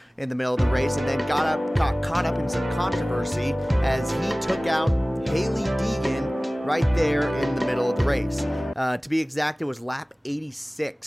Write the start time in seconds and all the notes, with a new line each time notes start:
0.57 G1 G2 F3 B3 D4 F4 A4 B4, kick, closed hi-hat
0.96 F3 B3 D4 F4 A4 B4, closed hi-hat
1.20 cross-stick
1.35 G2 F3 B3 D4, cross-stick, closed hi-hat
1.75 G1 F3 B3 D4, kick, cross-stick, closed hi-hat
2.13 B1 G2 F3 B3 D4, closed hi-hat
2.53 B1 F3 B3 D4 F4 A4 A#4, closed hi-hat
2.62 B4
2.91 A1 G2 F3 B3 D4, cross-stick, closed hi-hat
3.30 G1 F3 B3 D4, closed hi-hat
3.68 A1 A2 G3 C4 E4 G4 B4, kick, closed hi-hat
4.08 C4 E4 G4 A4, closed hi-hat
4.12 G3
4.31 cross-stick
4.47 A2 G3 C4 E4, cross-stick, closed hi-hat
4.86 B1 G3 C4 E4, kick, closed hi-hat
5.25 C2 A2 G3 C4 E4, closed hi-hat
5.64 C2 G3 C4 E4 G4 D5, closed hi-hat
6.02 A2 G3 C4 E4, cross-stick, closed hi-hat
6.42 G3 C4 E4, closed hi-hat
6.81 B1 B2 G3 D4 E4 G4 B4, kick, closed hi-hat
7.20 G3 D4 E4 G4 B4, closed hi-hat
7.43 cross-stick
7.59 B2 G3 D4 E4, cross-stick, closed hi-hat
7.99 B1 G3 D4 E4, kick, cross-stick, closed hi-hat
8.37 D2 B2 G3 D4 E4, closed hi-hat